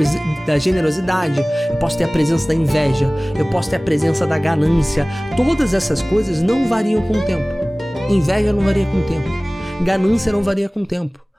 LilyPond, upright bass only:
\new Staff \with { instrumentName = "Upright bass" } { \clef bass \time 4/4 \key f \mixolydian \tempo 4 = 91 bes,,8. d,16 d,8 a,,8. r16 bes,,4 g,,8 | g,,8 g,,8 a,,8 bes,,4 g,,8 g,,8 g,,8 | f,,8. a,,16 a,,8 f,,8. r16 f,,4 bes,,8 | c,8 c,8 c,8 d,8 f,,8 f,,8 r16 f,,16 f,8 | }